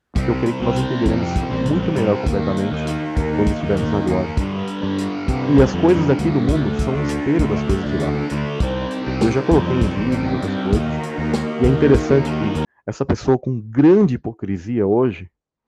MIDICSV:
0, 0, Header, 1, 5, 480
1, 0, Start_track
1, 0, Tempo, 604839
1, 123, Time_signature, 7, 3, 24, 8
1, 10039, End_track
2, 0, Start_track
2, 0, Title_t, "Tonewheel organ"
2, 0, Program_c, 0, 16
2, 6832, Note_on_c, 0, 63, 50
2, 6833, Note_on_c, 0, 72, 48
2, 6834, Note_on_c, 0, 74, 45
2, 6834, Note_on_c, 0, 79, 58
2, 8500, Note_off_c, 0, 63, 0
2, 8501, Note_off_c, 0, 72, 0
2, 8501, Note_off_c, 0, 74, 0
2, 8501, Note_off_c, 0, 79, 0
2, 8510, Note_on_c, 0, 66, 50
2, 8513, Note_on_c, 0, 70, 51
2, 8513, Note_on_c, 0, 82, 62
2, 8515, Note_on_c, 0, 75, 51
2, 10039, Note_off_c, 0, 66, 0
2, 10039, Note_off_c, 0, 70, 0
2, 10039, Note_off_c, 0, 75, 0
2, 10039, Note_off_c, 0, 82, 0
2, 10039, End_track
3, 0, Start_track
3, 0, Title_t, "Distorted electric guitar"
3, 0, Program_c, 1, 30
3, 119, Note_on_c, 1, 48, 70
3, 133, Note_on_c, 1, 55, 70
3, 143, Note_on_c, 1, 60, 75
3, 229, Note_off_c, 1, 60, 0
3, 239, Note_on_c, 1, 60, 61
3, 258, Note_off_c, 1, 55, 0
3, 267, Note_on_c, 1, 55, 52
3, 467, Note_off_c, 1, 60, 0
3, 476, Note_on_c, 1, 60, 58
3, 479, Note_off_c, 1, 48, 0
3, 494, Note_off_c, 1, 55, 0
3, 503, Note_on_c, 1, 55, 49
3, 598, Note_on_c, 1, 48, 75
3, 605, Note_off_c, 1, 55, 0
3, 613, Note_off_c, 1, 60, 0
3, 614, Note_on_c, 1, 55, 79
3, 622, Note_on_c, 1, 60, 76
3, 822, Note_off_c, 1, 48, 0
3, 831, Note_on_c, 1, 48, 58
3, 837, Note_off_c, 1, 55, 0
3, 846, Note_on_c, 1, 55, 61
3, 850, Note_off_c, 1, 60, 0
3, 860, Note_on_c, 1, 60, 61
3, 942, Note_off_c, 1, 60, 0
3, 952, Note_on_c, 1, 60, 63
3, 969, Note_off_c, 1, 55, 0
3, 979, Note_on_c, 1, 55, 45
3, 1185, Note_off_c, 1, 60, 0
3, 1193, Note_off_c, 1, 48, 0
3, 1194, Note_on_c, 1, 60, 57
3, 1213, Note_off_c, 1, 55, 0
3, 1223, Note_on_c, 1, 55, 51
3, 1309, Note_on_c, 1, 48, 54
3, 1315, Note_off_c, 1, 55, 0
3, 1324, Note_on_c, 1, 55, 61
3, 1326, Note_off_c, 1, 60, 0
3, 1336, Note_on_c, 1, 60, 64
3, 1420, Note_off_c, 1, 60, 0
3, 1429, Note_on_c, 1, 60, 59
3, 1449, Note_off_c, 1, 55, 0
3, 1458, Note_on_c, 1, 55, 46
3, 1541, Note_off_c, 1, 48, 0
3, 1550, Note_on_c, 1, 48, 63
3, 1557, Note_off_c, 1, 55, 0
3, 1566, Note_on_c, 1, 55, 70
3, 1568, Note_off_c, 1, 60, 0
3, 1577, Note_on_c, 1, 60, 75
3, 1777, Note_off_c, 1, 48, 0
3, 1785, Note_off_c, 1, 55, 0
3, 1791, Note_off_c, 1, 60, 0
3, 1793, Note_on_c, 1, 51, 67
3, 1810, Note_on_c, 1, 58, 73
3, 1820, Note_on_c, 1, 63, 74
3, 1905, Note_off_c, 1, 63, 0
3, 1915, Note_on_c, 1, 63, 54
3, 1940, Note_off_c, 1, 58, 0
3, 1943, Note_on_c, 1, 58, 54
3, 2141, Note_off_c, 1, 63, 0
3, 2150, Note_on_c, 1, 63, 58
3, 2152, Note_off_c, 1, 51, 0
3, 2176, Note_off_c, 1, 58, 0
3, 2180, Note_on_c, 1, 58, 49
3, 2268, Note_on_c, 1, 51, 70
3, 2280, Note_off_c, 1, 58, 0
3, 2283, Note_on_c, 1, 58, 77
3, 2287, Note_off_c, 1, 63, 0
3, 2296, Note_on_c, 1, 63, 74
3, 2497, Note_off_c, 1, 51, 0
3, 2507, Note_on_c, 1, 51, 54
3, 2514, Note_off_c, 1, 58, 0
3, 2524, Note_on_c, 1, 58, 57
3, 2527, Note_off_c, 1, 63, 0
3, 2536, Note_on_c, 1, 63, 63
3, 2619, Note_off_c, 1, 63, 0
3, 2628, Note_on_c, 1, 63, 60
3, 2641, Note_off_c, 1, 58, 0
3, 2651, Note_on_c, 1, 58, 43
3, 2861, Note_off_c, 1, 63, 0
3, 2868, Note_off_c, 1, 51, 0
3, 2870, Note_on_c, 1, 63, 65
3, 2886, Note_off_c, 1, 58, 0
3, 2896, Note_on_c, 1, 58, 51
3, 2985, Note_on_c, 1, 51, 63
3, 2995, Note_off_c, 1, 58, 0
3, 3003, Note_off_c, 1, 63, 0
3, 3004, Note_on_c, 1, 58, 68
3, 3013, Note_on_c, 1, 63, 67
3, 3098, Note_off_c, 1, 63, 0
3, 3107, Note_on_c, 1, 63, 63
3, 3126, Note_off_c, 1, 58, 0
3, 3136, Note_on_c, 1, 58, 46
3, 3217, Note_off_c, 1, 51, 0
3, 3226, Note_on_c, 1, 51, 62
3, 3232, Note_off_c, 1, 58, 0
3, 3242, Note_on_c, 1, 58, 74
3, 3245, Note_off_c, 1, 63, 0
3, 3255, Note_on_c, 1, 63, 74
3, 3453, Note_off_c, 1, 51, 0
3, 3461, Note_off_c, 1, 58, 0
3, 3467, Note_off_c, 1, 63, 0
3, 3474, Note_on_c, 1, 43, 74
3, 3489, Note_on_c, 1, 50, 83
3, 3499, Note_on_c, 1, 55, 80
3, 3580, Note_off_c, 1, 55, 0
3, 3589, Note_on_c, 1, 55, 65
3, 3608, Note_off_c, 1, 50, 0
3, 3618, Note_on_c, 1, 50, 47
3, 3815, Note_off_c, 1, 55, 0
3, 3824, Note_on_c, 1, 55, 59
3, 3831, Note_off_c, 1, 43, 0
3, 3846, Note_off_c, 1, 50, 0
3, 3856, Note_on_c, 1, 50, 53
3, 3946, Note_on_c, 1, 43, 74
3, 3953, Note_off_c, 1, 50, 0
3, 3963, Note_on_c, 1, 50, 71
3, 3965, Note_off_c, 1, 55, 0
3, 3974, Note_on_c, 1, 55, 88
3, 4175, Note_off_c, 1, 43, 0
3, 4184, Note_on_c, 1, 43, 61
3, 4192, Note_off_c, 1, 50, 0
3, 4202, Note_on_c, 1, 50, 67
3, 4206, Note_off_c, 1, 55, 0
3, 4216, Note_on_c, 1, 55, 69
3, 4294, Note_off_c, 1, 55, 0
3, 4303, Note_on_c, 1, 55, 55
3, 4318, Note_off_c, 1, 50, 0
3, 4327, Note_on_c, 1, 50, 54
3, 4532, Note_off_c, 1, 55, 0
3, 4542, Note_on_c, 1, 55, 64
3, 4546, Note_off_c, 1, 43, 0
3, 4558, Note_off_c, 1, 50, 0
3, 4567, Note_on_c, 1, 50, 47
3, 4659, Note_on_c, 1, 43, 56
3, 4665, Note_off_c, 1, 50, 0
3, 4674, Note_on_c, 1, 50, 64
3, 4678, Note_off_c, 1, 55, 0
3, 4688, Note_on_c, 1, 55, 64
3, 4767, Note_off_c, 1, 55, 0
3, 4776, Note_on_c, 1, 55, 53
3, 4796, Note_off_c, 1, 50, 0
3, 4806, Note_on_c, 1, 50, 51
3, 4890, Note_off_c, 1, 43, 0
3, 4900, Note_on_c, 1, 43, 69
3, 4902, Note_off_c, 1, 50, 0
3, 4912, Note_on_c, 1, 50, 76
3, 4915, Note_off_c, 1, 55, 0
3, 4924, Note_on_c, 1, 55, 77
3, 5128, Note_off_c, 1, 50, 0
3, 5129, Note_off_c, 1, 43, 0
3, 5137, Note_on_c, 1, 50, 73
3, 5142, Note_off_c, 1, 55, 0
3, 5152, Note_on_c, 1, 57, 71
3, 5163, Note_on_c, 1, 62, 73
3, 5248, Note_off_c, 1, 62, 0
3, 5252, Note_on_c, 1, 62, 63
3, 5272, Note_off_c, 1, 57, 0
3, 5281, Note_on_c, 1, 57, 52
3, 5495, Note_off_c, 1, 62, 0
3, 5498, Note_on_c, 1, 62, 65
3, 5503, Note_off_c, 1, 50, 0
3, 5514, Note_off_c, 1, 57, 0
3, 5524, Note_on_c, 1, 57, 52
3, 5616, Note_on_c, 1, 50, 62
3, 5622, Note_off_c, 1, 57, 0
3, 5631, Note_on_c, 1, 57, 76
3, 5642, Note_off_c, 1, 62, 0
3, 5645, Note_on_c, 1, 62, 73
3, 5852, Note_off_c, 1, 50, 0
3, 5861, Note_on_c, 1, 50, 55
3, 5868, Note_off_c, 1, 57, 0
3, 5878, Note_off_c, 1, 62, 0
3, 5878, Note_on_c, 1, 57, 62
3, 5887, Note_on_c, 1, 62, 61
3, 5967, Note_off_c, 1, 62, 0
3, 5976, Note_on_c, 1, 62, 61
3, 5995, Note_off_c, 1, 57, 0
3, 6004, Note_on_c, 1, 57, 48
3, 6208, Note_off_c, 1, 62, 0
3, 6218, Note_on_c, 1, 62, 62
3, 6226, Note_off_c, 1, 50, 0
3, 6235, Note_off_c, 1, 57, 0
3, 6244, Note_on_c, 1, 57, 48
3, 6343, Note_on_c, 1, 50, 54
3, 6346, Note_off_c, 1, 57, 0
3, 6356, Note_on_c, 1, 57, 66
3, 6360, Note_off_c, 1, 62, 0
3, 6369, Note_on_c, 1, 62, 59
3, 6454, Note_off_c, 1, 62, 0
3, 6464, Note_on_c, 1, 62, 57
3, 6477, Note_off_c, 1, 57, 0
3, 6487, Note_on_c, 1, 57, 50
3, 6567, Note_off_c, 1, 50, 0
3, 6576, Note_on_c, 1, 50, 68
3, 6584, Note_off_c, 1, 57, 0
3, 6594, Note_on_c, 1, 57, 70
3, 6598, Note_off_c, 1, 62, 0
3, 6608, Note_on_c, 1, 62, 74
3, 6809, Note_off_c, 1, 50, 0
3, 6818, Note_off_c, 1, 57, 0
3, 6822, Note_on_c, 1, 48, 76
3, 6825, Note_off_c, 1, 62, 0
3, 6839, Note_on_c, 1, 55, 73
3, 6851, Note_on_c, 1, 60, 74
3, 6934, Note_off_c, 1, 60, 0
3, 6943, Note_on_c, 1, 60, 61
3, 6961, Note_off_c, 1, 55, 0
3, 6970, Note_on_c, 1, 55, 49
3, 7171, Note_off_c, 1, 60, 0
3, 7181, Note_on_c, 1, 60, 69
3, 7187, Note_off_c, 1, 48, 0
3, 7198, Note_off_c, 1, 55, 0
3, 7207, Note_on_c, 1, 55, 52
3, 7302, Note_on_c, 1, 48, 72
3, 7307, Note_off_c, 1, 55, 0
3, 7316, Note_on_c, 1, 55, 81
3, 7318, Note_off_c, 1, 60, 0
3, 7328, Note_on_c, 1, 60, 86
3, 7536, Note_off_c, 1, 48, 0
3, 7545, Note_on_c, 1, 48, 59
3, 7549, Note_off_c, 1, 55, 0
3, 7558, Note_on_c, 1, 55, 65
3, 7562, Note_off_c, 1, 60, 0
3, 7571, Note_on_c, 1, 60, 67
3, 7649, Note_off_c, 1, 60, 0
3, 7658, Note_on_c, 1, 60, 62
3, 7678, Note_off_c, 1, 55, 0
3, 7687, Note_on_c, 1, 55, 46
3, 7893, Note_off_c, 1, 60, 0
3, 7903, Note_on_c, 1, 60, 63
3, 7910, Note_off_c, 1, 48, 0
3, 7921, Note_off_c, 1, 55, 0
3, 7931, Note_on_c, 1, 55, 46
3, 8025, Note_on_c, 1, 48, 63
3, 8030, Note_off_c, 1, 55, 0
3, 8039, Note_on_c, 1, 55, 62
3, 8045, Note_off_c, 1, 60, 0
3, 8055, Note_on_c, 1, 60, 61
3, 8133, Note_off_c, 1, 60, 0
3, 8142, Note_on_c, 1, 60, 63
3, 8163, Note_off_c, 1, 55, 0
3, 8172, Note_on_c, 1, 55, 51
3, 8255, Note_off_c, 1, 48, 0
3, 8265, Note_on_c, 1, 48, 72
3, 8269, Note_off_c, 1, 55, 0
3, 8279, Note_on_c, 1, 55, 74
3, 8282, Note_off_c, 1, 60, 0
3, 8292, Note_on_c, 1, 60, 73
3, 8495, Note_off_c, 1, 48, 0
3, 8499, Note_on_c, 1, 51, 68
3, 8503, Note_off_c, 1, 55, 0
3, 8510, Note_off_c, 1, 60, 0
3, 8520, Note_on_c, 1, 58, 81
3, 8528, Note_on_c, 1, 63, 82
3, 8612, Note_off_c, 1, 63, 0
3, 8621, Note_on_c, 1, 63, 64
3, 8645, Note_off_c, 1, 58, 0
3, 8649, Note_on_c, 1, 58, 50
3, 8848, Note_off_c, 1, 63, 0
3, 8858, Note_on_c, 1, 63, 63
3, 8869, Note_off_c, 1, 51, 0
3, 8888, Note_off_c, 1, 58, 0
3, 8891, Note_on_c, 1, 58, 52
3, 8979, Note_on_c, 1, 51, 73
3, 8989, Note_off_c, 1, 58, 0
3, 8992, Note_on_c, 1, 58, 75
3, 8996, Note_off_c, 1, 63, 0
3, 9006, Note_on_c, 1, 63, 80
3, 9217, Note_off_c, 1, 51, 0
3, 9227, Note_on_c, 1, 51, 62
3, 9229, Note_off_c, 1, 58, 0
3, 9239, Note_on_c, 1, 58, 62
3, 9244, Note_off_c, 1, 63, 0
3, 9253, Note_on_c, 1, 63, 71
3, 9334, Note_off_c, 1, 63, 0
3, 9344, Note_on_c, 1, 63, 57
3, 9365, Note_off_c, 1, 58, 0
3, 9374, Note_on_c, 1, 58, 46
3, 9582, Note_off_c, 1, 63, 0
3, 9592, Note_on_c, 1, 63, 62
3, 9594, Note_off_c, 1, 51, 0
3, 9609, Note_off_c, 1, 58, 0
3, 9619, Note_on_c, 1, 58, 50
3, 9715, Note_on_c, 1, 51, 63
3, 9720, Note_off_c, 1, 58, 0
3, 9730, Note_off_c, 1, 63, 0
3, 9730, Note_on_c, 1, 58, 65
3, 9739, Note_on_c, 1, 63, 72
3, 9832, Note_off_c, 1, 63, 0
3, 9842, Note_on_c, 1, 63, 62
3, 9859, Note_off_c, 1, 58, 0
3, 9868, Note_on_c, 1, 58, 51
3, 9951, Note_off_c, 1, 51, 0
3, 9960, Note_on_c, 1, 51, 66
3, 9964, Note_off_c, 1, 58, 0
3, 9974, Note_on_c, 1, 58, 75
3, 9976, Note_off_c, 1, 63, 0
3, 9986, Note_on_c, 1, 63, 84
3, 10039, Note_off_c, 1, 51, 0
3, 10039, Note_off_c, 1, 58, 0
3, 10039, Note_off_c, 1, 63, 0
3, 10039, End_track
4, 0, Start_track
4, 0, Title_t, "Fingered electric bass"
4, 0, Program_c, 2, 33
4, 127, Note_on_c, 2, 36, 85
4, 313, Note_off_c, 2, 36, 0
4, 485, Note_on_c, 2, 36, 66
4, 671, Note_off_c, 2, 36, 0
4, 840, Note_on_c, 2, 41, 64
4, 1121, Note_off_c, 2, 41, 0
4, 1202, Note_on_c, 2, 33, 76
4, 1482, Note_off_c, 2, 33, 0
4, 1566, Note_on_c, 2, 43, 81
4, 1656, Note_off_c, 2, 43, 0
4, 1796, Note_on_c, 2, 39, 77
4, 1983, Note_off_c, 2, 39, 0
4, 2157, Note_on_c, 2, 39, 64
4, 2344, Note_off_c, 2, 39, 0
4, 2514, Note_on_c, 2, 39, 72
4, 2701, Note_off_c, 2, 39, 0
4, 2880, Note_on_c, 2, 39, 74
4, 3159, Note_off_c, 2, 39, 0
4, 3237, Note_on_c, 2, 39, 72
4, 3328, Note_off_c, 2, 39, 0
4, 3471, Note_on_c, 2, 43, 88
4, 3659, Note_off_c, 2, 43, 0
4, 3833, Note_on_c, 2, 43, 70
4, 4020, Note_off_c, 2, 43, 0
4, 4194, Note_on_c, 2, 48, 69
4, 4475, Note_off_c, 2, 48, 0
4, 4552, Note_on_c, 2, 41, 79
4, 4834, Note_off_c, 2, 41, 0
4, 4910, Note_on_c, 2, 38, 81
4, 5003, Note_off_c, 2, 38, 0
4, 5150, Note_on_c, 2, 38, 77
4, 5338, Note_off_c, 2, 38, 0
4, 5509, Note_on_c, 2, 38, 63
4, 5698, Note_off_c, 2, 38, 0
4, 5866, Note_on_c, 2, 38, 77
4, 6056, Note_off_c, 2, 38, 0
4, 6233, Note_on_c, 2, 38, 68
4, 6516, Note_off_c, 2, 38, 0
4, 6596, Note_on_c, 2, 38, 69
4, 6688, Note_off_c, 2, 38, 0
4, 6827, Note_on_c, 2, 36, 83
4, 7018, Note_off_c, 2, 36, 0
4, 7196, Note_on_c, 2, 36, 65
4, 7384, Note_off_c, 2, 36, 0
4, 7548, Note_on_c, 2, 41, 71
4, 7834, Note_off_c, 2, 41, 0
4, 7912, Note_on_c, 2, 33, 74
4, 8197, Note_off_c, 2, 33, 0
4, 8273, Note_on_c, 2, 43, 80
4, 8369, Note_off_c, 2, 43, 0
4, 8513, Note_on_c, 2, 39, 75
4, 8704, Note_off_c, 2, 39, 0
4, 8872, Note_on_c, 2, 39, 75
4, 9064, Note_off_c, 2, 39, 0
4, 9237, Note_on_c, 2, 39, 81
4, 9427, Note_off_c, 2, 39, 0
4, 9596, Note_on_c, 2, 39, 69
4, 9882, Note_off_c, 2, 39, 0
4, 9961, Note_on_c, 2, 39, 74
4, 10039, Note_off_c, 2, 39, 0
4, 10039, End_track
5, 0, Start_track
5, 0, Title_t, "Drums"
5, 125, Note_on_c, 9, 42, 66
5, 126, Note_on_c, 9, 36, 86
5, 204, Note_off_c, 9, 42, 0
5, 205, Note_off_c, 9, 36, 0
5, 364, Note_on_c, 9, 42, 51
5, 444, Note_off_c, 9, 42, 0
5, 603, Note_on_c, 9, 42, 64
5, 683, Note_off_c, 9, 42, 0
5, 838, Note_on_c, 9, 42, 49
5, 840, Note_on_c, 9, 36, 65
5, 917, Note_off_c, 9, 42, 0
5, 920, Note_off_c, 9, 36, 0
5, 1076, Note_on_c, 9, 42, 63
5, 1078, Note_on_c, 9, 36, 80
5, 1155, Note_off_c, 9, 42, 0
5, 1158, Note_off_c, 9, 36, 0
5, 1315, Note_on_c, 9, 42, 57
5, 1395, Note_off_c, 9, 42, 0
5, 1556, Note_on_c, 9, 42, 56
5, 1636, Note_off_c, 9, 42, 0
5, 1796, Note_on_c, 9, 36, 88
5, 1796, Note_on_c, 9, 42, 69
5, 1876, Note_off_c, 9, 36, 0
5, 1876, Note_off_c, 9, 42, 0
5, 2038, Note_on_c, 9, 42, 54
5, 2118, Note_off_c, 9, 42, 0
5, 2277, Note_on_c, 9, 42, 64
5, 2356, Note_off_c, 9, 42, 0
5, 2512, Note_on_c, 9, 42, 47
5, 2513, Note_on_c, 9, 36, 65
5, 2591, Note_off_c, 9, 42, 0
5, 2593, Note_off_c, 9, 36, 0
5, 2750, Note_on_c, 9, 42, 64
5, 2752, Note_on_c, 9, 36, 85
5, 2830, Note_off_c, 9, 42, 0
5, 2832, Note_off_c, 9, 36, 0
5, 2989, Note_on_c, 9, 42, 49
5, 3068, Note_off_c, 9, 42, 0
5, 3231, Note_on_c, 9, 42, 48
5, 3310, Note_off_c, 9, 42, 0
5, 3470, Note_on_c, 9, 36, 94
5, 3470, Note_on_c, 9, 42, 63
5, 3550, Note_off_c, 9, 36, 0
5, 3550, Note_off_c, 9, 42, 0
5, 3709, Note_on_c, 9, 42, 45
5, 3789, Note_off_c, 9, 42, 0
5, 3955, Note_on_c, 9, 42, 63
5, 4034, Note_off_c, 9, 42, 0
5, 4191, Note_on_c, 9, 36, 67
5, 4193, Note_on_c, 9, 42, 51
5, 4270, Note_off_c, 9, 36, 0
5, 4272, Note_off_c, 9, 42, 0
5, 4430, Note_on_c, 9, 36, 88
5, 4432, Note_on_c, 9, 42, 59
5, 4509, Note_off_c, 9, 36, 0
5, 4511, Note_off_c, 9, 42, 0
5, 4671, Note_on_c, 9, 42, 58
5, 4750, Note_off_c, 9, 42, 0
5, 4911, Note_on_c, 9, 42, 53
5, 4990, Note_off_c, 9, 42, 0
5, 5147, Note_on_c, 9, 42, 70
5, 5148, Note_on_c, 9, 36, 93
5, 5226, Note_off_c, 9, 42, 0
5, 5227, Note_off_c, 9, 36, 0
5, 5387, Note_on_c, 9, 36, 62
5, 5388, Note_on_c, 9, 42, 57
5, 5466, Note_off_c, 9, 36, 0
5, 5467, Note_off_c, 9, 42, 0
5, 5626, Note_on_c, 9, 42, 74
5, 5705, Note_off_c, 9, 42, 0
5, 5865, Note_on_c, 9, 42, 50
5, 5867, Note_on_c, 9, 36, 62
5, 5945, Note_off_c, 9, 42, 0
5, 5946, Note_off_c, 9, 36, 0
5, 6105, Note_on_c, 9, 42, 66
5, 6107, Note_on_c, 9, 36, 76
5, 6185, Note_off_c, 9, 42, 0
5, 6186, Note_off_c, 9, 36, 0
5, 6346, Note_on_c, 9, 42, 53
5, 6426, Note_off_c, 9, 42, 0
5, 6585, Note_on_c, 9, 42, 53
5, 6664, Note_off_c, 9, 42, 0
5, 6826, Note_on_c, 9, 42, 67
5, 6828, Note_on_c, 9, 36, 93
5, 6906, Note_off_c, 9, 42, 0
5, 6907, Note_off_c, 9, 36, 0
5, 7069, Note_on_c, 9, 42, 51
5, 7148, Note_off_c, 9, 42, 0
5, 7308, Note_on_c, 9, 42, 64
5, 7311, Note_on_c, 9, 38, 91
5, 7388, Note_off_c, 9, 42, 0
5, 7390, Note_off_c, 9, 38, 0
5, 7548, Note_on_c, 9, 36, 62
5, 7549, Note_on_c, 9, 42, 49
5, 7628, Note_off_c, 9, 36, 0
5, 7628, Note_off_c, 9, 42, 0
5, 7787, Note_on_c, 9, 42, 63
5, 7789, Note_on_c, 9, 36, 88
5, 7789, Note_on_c, 9, 38, 27
5, 7866, Note_off_c, 9, 42, 0
5, 7868, Note_off_c, 9, 36, 0
5, 7869, Note_off_c, 9, 38, 0
5, 8030, Note_on_c, 9, 42, 50
5, 8110, Note_off_c, 9, 42, 0
5, 8271, Note_on_c, 9, 42, 49
5, 8351, Note_off_c, 9, 42, 0
5, 8513, Note_on_c, 9, 36, 97
5, 8514, Note_on_c, 9, 42, 68
5, 8592, Note_off_c, 9, 36, 0
5, 8593, Note_off_c, 9, 42, 0
5, 8756, Note_on_c, 9, 42, 56
5, 8835, Note_off_c, 9, 42, 0
5, 8994, Note_on_c, 9, 42, 66
5, 8996, Note_on_c, 9, 38, 82
5, 9073, Note_off_c, 9, 42, 0
5, 9076, Note_off_c, 9, 38, 0
5, 9236, Note_on_c, 9, 36, 62
5, 9236, Note_on_c, 9, 42, 51
5, 9315, Note_off_c, 9, 36, 0
5, 9315, Note_off_c, 9, 42, 0
5, 9478, Note_on_c, 9, 36, 81
5, 9478, Note_on_c, 9, 42, 65
5, 9557, Note_off_c, 9, 36, 0
5, 9557, Note_off_c, 9, 42, 0
5, 9720, Note_on_c, 9, 42, 56
5, 9800, Note_off_c, 9, 42, 0
5, 9960, Note_on_c, 9, 42, 57
5, 10039, Note_off_c, 9, 42, 0
5, 10039, End_track
0, 0, End_of_file